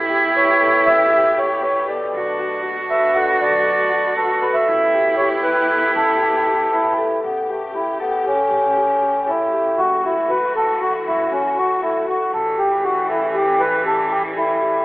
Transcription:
0.00 0.84 A1 medium
0.00 7.20 B2 medium
0.00 2.12 B3 medium
0.00 1.84 E4 loud
0.00 2.12 G4 medium
0.00 0.60 A4 medium
0.00 0.35 B4 medium
0.10 1.11 G4 medium
0.35 1.62 B4 medium
0.35 0.88 C#5 medium
0.61 1.88 A4 medium
0.86 2.12 A1 medium
0.86 1.39 E5 loud
1.12 1.36 G4 medium
1.37 2.45 G4 medium
1.37 1.62 C#5 medium
1.63 2.90 B4 medium
1.63 1.87 C#5 medium
1.88 3.15 A4 medium
1.88 2.61 D5 medium
2.14 3.39 B1 medium
2.14 4.66 A3 medium
2.14 4.66 D4 medium
2.14 4.70 F#4 loud
2.39 2.64 F#4 medium
2.65 3.66 F#4 medium
2.90 4.17 B4 medium
2.90 3.17 E5 medium
3.15 4.43 A4 medium
3.15 3.39 F#5 medium
3.41 4.66 B1 medium
3.41 4.14 D5 loud
3.66 3.92 F#4 medium
3.92 5.00 F#4 medium
4.17 4.44 A4 medium
4.17 5.44 B4 medium
4.41 5.70 A4 medium
4.41 4.55 B4 medium
4.54 5.15 E5 medium
4.68 5.93 A1 medium
4.68 7.21 B3 medium
4.68 6.98 E4 loud
4.68 7.21 G4 medium
4.94 5.19 G4 medium
5.17 6.21 G4 medium
5.17 5.29 C#5 medium
5.43 5.91 B4 medium
5.43 6.71 B4 medium
5.70 6.97 A4 medium
5.95 7.21 A1 medium
5.95 6.94 A4 medium
6.22 6.46 G4 medium
6.47 7.49 G4 medium
6.72 7.20 E4 medium
6.72 8.77 B4 medium
6.98 7.99 A4 medium
7.23 8.48 A1 medium
7.23 9.76 C#3 medium
7.23 14.83 A3 medium
7.23 7.50 B3 medium
7.23 9.76 G4 medium
7.49 7.75 A3 medium
7.49 7.74 G4 medium
7.74 7.98 E4 medium
7.74 8.25 G4 medium
8.00 8.26 B3 medium
8.00 9.27 A4 medium
8.26 9.31 C#4 medium
8.26 8.76 G4 medium
8.51 9.76 A1 medium
8.77 9.01 G4 medium
9.01 9.53 G4 medium
9.27 9.80 E4 medium
9.27 10.55 A4 medium
9.53 10.10 G4 medium
9.78 11.03 F#1 medium
9.78 12.31 E3 medium
9.78 12.30 F#4 medium
9.78 10.05 F#4 medium
10.04 10.31 E4 medium
10.04 10.29 F#4 medium
10.30 10.80 F#4 medium
10.30 10.53 B4 medium
10.55 11.82 A4 medium
10.55 10.82 A4 loud
10.81 11.31 F#4 medium
10.81 10.93 F#4 medium
11.06 12.30 F#1 medium
11.06 11.33 E4 medium
11.32 11.58 C#4 medium
11.32 11.57 F#4 medium
11.57 12.07 F#4 medium
11.57 11.81 F#4 medium
11.83 12.06 E4 medium
11.83 13.09 A4 medium
12.08 12.65 F#4 medium
12.08 12.32 F#4 medium
12.33 13.58 A1 medium
12.33 14.85 C#3 medium
12.33 14.85 E3 medium
12.33 14.85 G3 medium
12.33 12.59 A4 loud
12.59 12.85 G4 medium
12.59 12.84 G4 medium
12.84 13.07 F#4 medium
12.84 13.34 G4 medium
13.09 13.36 E4 medium
13.09 14.36 A4 medium
13.35 13.85 G4 medium
13.35 13.61 G4 medium
13.59 14.85 A1 medium
13.59 13.83 B4 loud
13.85 14.10 G4 medium
13.85 14.12 A4 medium
14.11 14.61 G4 medium
14.11 14.23 G4 medium
14.36 14.84 E4 medium
14.36 14.85 A4 medium
14.62 14.85 G4 medium

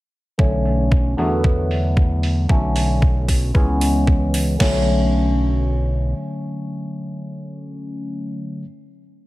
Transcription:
0.38 1.15 B1 medium
0.38 1.12 D3 medium
0.38 1.13 F#3 medium
0.38 1.13 A3 medium
0.38 1.13 C#4 medium
0.38 kick loud
0.65 open hi-hat medium
0.92 kick loud
1.17 2.47 E2 medium
1.17 2.44 D3 medium
1.17 2.44 F#3 medium
1.17 2.45 A3 medium
1.17 2.45 B3 medium
1.17 open hi-hat medium
1.44 kick loud
1.71 open hi-hat medium
1.97 kick loud
2.23 open hi-hat medium
2.49 3.52 B1 medium
2.49 3.49 D3 medium
2.49 3.50 F#3 medium
2.49 3.50 A3 medium
2.49 3.50 C#4 medium
2.49 kick loud
2.76 open hi-hat loud
3.02 kick loud
3.28 kick medium
3.28 open hi-hat medium
3.54 4.57 C#2 medium
3.54 4.54 E3 medium
3.54 4.55 G#3 medium
3.54 4.55 B3 medium
3.54 4.55 C#4 medium
3.54 kick loud
3.81 open hi-hat loud
4.07 kick loud
4.34 open hi-hat loud
4.59 6.14 B1 medium
4.59 8.62 D3 medium
4.59 8.63 F#3 medium
4.59 8.64 A3 medium
4.59 8.64 C#4 medium
4.59 kick medium
4.59 snare medium
4.59 crash medium

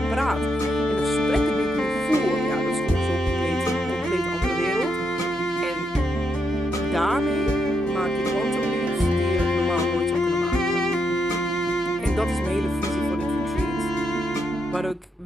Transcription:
0.00 2.84 D2 medium
0.00 0.20 D3 medium
0.00 0.39 A3 soft
0.00 0.26 C4 medium
0.00 2.13 A4 loud
0.21 0.59 D3 medium
0.21 0.61 D4 medium
0.21 closed hi-hat soft
0.40 0.77 A3 soft
0.59 0.97 D3 medium
0.59 cross-stick medium
0.59 closed hi-hat medium
0.63 0.97 D4 medium
0.79 1.16 A3 soft
0.97 1.35 D3 soft
0.97 1.80 D4 medium
0.97 closed hi-hat soft
1.17 1.54 A3 soft
1.35 1.74 D3 medium
1.35 kick medium
1.35 closed hi-hat medium
1.55 1.92 A3 soft
1.74 2.11 D3 medium
1.74 closed hi-hat soft
1.78 2.91 C4 medium
1.94 2.30 A3 soft
2.12 2.49 D3 medium
2.12 2.88 F4 medium
2.12 3.05 A4 soft
2.12 cross-stick medium
2.12 closed hi-hat medium
2.32 2.69 A3 soft
2.50 2.88 D3 soft
2.50 closed hi-hat soft
2.71 2.89 A3 soft
2.86 5.90 F2 medium
2.86 3.08 F3 medium
2.86 3.64 G4 medium
2.86 kick medium
2.86 closed hi-hat medium
2.94 4.07 C4 medium
3.09 3.27 F3 soft
3.26 3.46 F3 soft
3.26 kick medium
3.26 closed hi-hat soft
3.48 3.65 F3 soft
3.65 3.84 F3 soft
3.65 4.11 A4 medium
3.65 cross-stick medium
3.65 closed hi-hat medium
3.86 4.04 F3 soft
4.03 4.23 F3 soft
4.03 4.45 F4 medium
4.03 closed hi-hat soft
4.24 4.60 F3 soft
4.41 5.92 C4 medium
4.41 4.84 G4 medium
4.41 5.52 A4 medium
4.41 kick medium
4.41 closed hi-hat medium
4.61 4.79 F3 soft
4.81 4.98 F3 soft
4.81 5.99 F4 medium
4.81 closed hi-hat soft
4.99 5.17 F3 soft
5.18 5.37 F3 soft
5.18 cross-stick medium
5.18 closed hi-hat medium
5.39 5.55 F3 soft
5.56 5.75 F3 soft
5.56 closed hi-hat soft
5.77 5.95 F3 soft
5.95 8.97 D2 medium
5.95 6.33 D3 medium
5.95 6.36 C4 medium
5.95 9.00 G4 medium
5.95 kick medium
5.95 closed hi-hat medium
6.14 6.51 A3 soft
6.33 6.70 D3 soft
6.33 6.72 D4 medium
6.33 closed hi-hat soft
6.52 6.89 A3 soft
6.71 7.08 D3 medium
6.71 7.08 D4 medium
6.71 cross-stick medium
6.71 closed hi-hat medium
6.90 7.27 A3 soft
7.09 7.45 D3 soft
7.09 7.83 D4 medium
7.09 closed hi-hat soft
7.29 7.66 A3 soft
7.47 7.84 D3 medium
7.47 kick medium
7.47 closed hi-hat medium
7.67 8.03 A3 soft
7.86 8.22 D3 soft
7.86 8.97 C4 medium
7.86 closed hi-hat soft
8.05 8.42 A3 soft
8.23 8.60 D3 medium
8.23 cross-stick medium
8.23 closed hi-hat medium
8.43 8.79 A3 soft
8.61 8.99 D3 soft
8.61 9.35 D4 medium
8.61 closed hi-hat soft
8.81 8.99 A3 soft
8.87 9.38 F4 soft
8.98 12.02 F2 medium
8.98 9.17 F3 medium
8.98 10.18 C4 medium
8.98 11.78 F4 medium
8.98 kick medium
8.98 closed hi-hat medium
9.11 9.78 G4 soft
9.19 9.36 F3 soft
9.38 9.55 F3 medium
9.38 10.31 F4 soft
9.38 kick medium
9.38 closed hi-hat soft
9.56 9.74 F3 soft
9.75 9.93 F3 medium
9.75 cross-stick medium
9.75 closed hi-hat medium
9.95 10.12 F3 soft
10.14 10.32 F3 soft
10.14 10.56 F4 medium
10.14 closed hi-hat soft
10.33 10.71 F3 soft
10.52 12.01 C4 medium
10.52 10.94 G4 medium
10.52 kick medium
10.52 closed hi-hat medium
10.72 10.89 F3 soft
10.91 11.09 F3 soft
10.91 11.99 F4 medium
10.91 closed hi-hat soft
11.10 11.28 F3 soft
11.29 11.48 F3 medium
11.29 cross-stick medium
11.29 closed hi-hat medium
11.49 11.65 F3 soft
11.67 11.85 F3 soft
11.67 closed hi-hat soft
11.86 12.05 F3 soft
12.01 12.09 A#3 medium
12.01 14.38 E4 medium
12.05 14.93 D2 medium
12.05 12.43 D3 medium
12.05 12.47 C4 medium
12.05 kick medium
12.05 closed hi-hat medium
12.24 12.61 A3 soft
12.44 12.80 D3 soft
12.44 12.83 D4 medium
12.44 closed hi-hat soft
12.63 12.99 A3 soft
12.81 13.18 D3 medium
12.81 13.18 D4 medium
12.81 cross-stick medium
12.81 closed hi-hat medium
13.00 13.38 A3 soft
13.19 13.56 D3 medium
13.19 13.60 D4 medium
13.19 closed hi-hat soft
13.39 13.75 A3 soft
13.58 13.94 D3 medium
13.58 14.73 F4 medium
13.58 kick medium
13.58 closed hi-hat medium
13.77 14.13 A3 soft
13.96 14.32 D3 soft
13.96 closed hi-hat soft
14.14 14.51 A3 soft
14.33 14.70 D3 medium
14.33 14.93 D4 medium
14.33 cross-stick medium
14.33 closed hi-hat medium
14.52 14.89 A3 soft
14.72 14.93 D3 soft
14.72 closed hi-hat soft

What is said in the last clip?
praat. En de gesprekken die ik nu voer. Ja, dat is gewoon zo'n compleet, compleet andere wereld. En daarmee maak je quantum leaps die je normaal nooit zou kunnen maken. En dat is mijn hele visie voor dit retreat. Waar ik